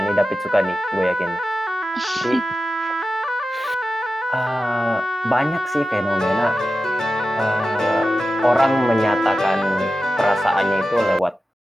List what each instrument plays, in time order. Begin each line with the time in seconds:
0.08 bagpipes B4
0.24 bagpipes C5
0.49 bagpipes B4
0.64 bagpipes A4
0.84 bagpipes A4 B4
1.04 bagpipes B4
1.27 bagpipes A4
1.39 bagpipes B4
1.43 bagpipes A4
1.67 bagpipes F#4
1.82 bagpipes E4
2.04 bagpipes F#4 A4
2.23 bagpipes E4
3.03 bagpipes A4
3.24 bagpipes D5
3.28 bagpipes B4
3.40 bagpipes C5 D5
3.64 bagpipes B4 D5
3.82 bagpipes A4
4.03 bagpipes A4 B4
4.22 bagpipes B4
4.47 bagpipes G4
4.63 bagpipes F#4
6.19 bouzouki A2 D3 A3 F#4, bagpipes A4
6.45 bagpipes B4
6.57 bouzouki A2 D3 A3, bagpipes C5 D5
6.62 bouzouki F#4
6.84 bouzouki D3 A3 F#4, bagpipes B4
6.99 bouzouki A2 D3 A3 F#4, bagpipes A4
7.20 bagpipes B4
7.24 bagpipes A4
7.39 bouzouki A2 D3 A3 F#4, bagpipes B4
7.60 bagpipes D5
7.64 bouzouki D3 A3 F#4, bagpipes A4
7.75 bouzouki A2, bagpipes B4
7.79 bouzouki E3 C4 E4, bagpipes A4
8.03 bagpipes F#4
8.18 bouzouki A2 E3 C4 E4, bagpipes E4
8.39 bouzouki E4, bagpipes F#4 A4
8.44 bouzouki E3 C4
8.58 bouzouki A2 E3 C4 E4, bagpipes E4
8.98 bouzouki A2 E3 C4 E4
9.22 bouzouki E3 C4 E4
9.38 bouzouki G2 D3 B3 D4, bagpipes G4
9.63 bagpipes B4
9.78 bouzouki G2 D3 B3 D4, bagpipes C5
10.02 bouzouki B3 D4, bagpipes B4
10.06 bouzouki D3
10.17 bouzouki G2 D3 B3 D4, bagpipes A4
10.38 bagpipes B4
10.42 bagpipes A4
10.53 bagpipes D5
10.57 bouzouki G2 D3 B3, bagpipes B4
10.61 bouzouki D4
10.81 bouzouki B3 D4, bagpipes D5
10.85 bouzouki D3
10.97 bouzouki G2 E3 C4 E4, bagpipes C5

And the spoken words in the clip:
ini David suka nih gue yakin nih jadi eh, banyak sih fenomena eh, orang menyatakan perasaannya itu lewat